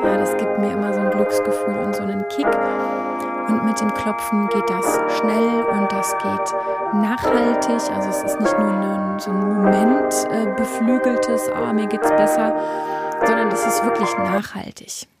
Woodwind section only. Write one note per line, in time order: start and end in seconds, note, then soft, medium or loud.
0.00 2.28 C6 soft
0.05 2.28 D#5 medium
0.05 4.82 F5 medium
0.05 2.28 D#6 medium
2.45 4.83 G#5 soft
2.45 8.27 A#5 medium
2.45 7.22 D6 medium
4.87 13.21 G5 medium
7.22 8.27 C6 soft
8.44 9.63 F5 medium
8.44 9.63 C#6 soft
9.64 12.02 D#5 medium
9.64 12.01 C6 medium
12.04 13.23 D#5 medium
12.04 14.38 A#5 medium
13.24 14.38 D5 medium
13.24 14.38 F5 soft
13.24 14.38 D6 medium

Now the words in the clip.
Ja, das gibt mir immer so ein Glücksgefühl und so einen Kick. Und mit dem Klopfen geht das schnell und das geht nachhaltig. Also es ist nicht nur ein, so ein Moment äh, beflügeltes, ah, mir geht's besser, sondern das ist wirklich nachhaltig.